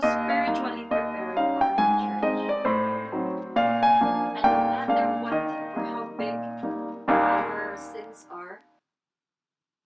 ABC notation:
X:1
M:4/4
L:1/8
Q:"Swing" 1/4=136
K:Eb
V:1 name="Grand piano"
e f3 e2 f g | a2 e d c3 z | f a3 g2 f2 | e6- e z |
[E,,B,,G,B,EG] z6 z |]
V:2 name="Grand piano"
E,,2 [G,B,E]2 E,,2 [G,_DE]2 | A,,2 [A,CE]2 =A,,2 [^F,CE]2 | B,,2 [F,B,D]2 [B,,G,B,E]2 [B,,A,B,D]2 | E,2 [G,B,E]2 B,,2 [G,B,E]2 |
z8 |]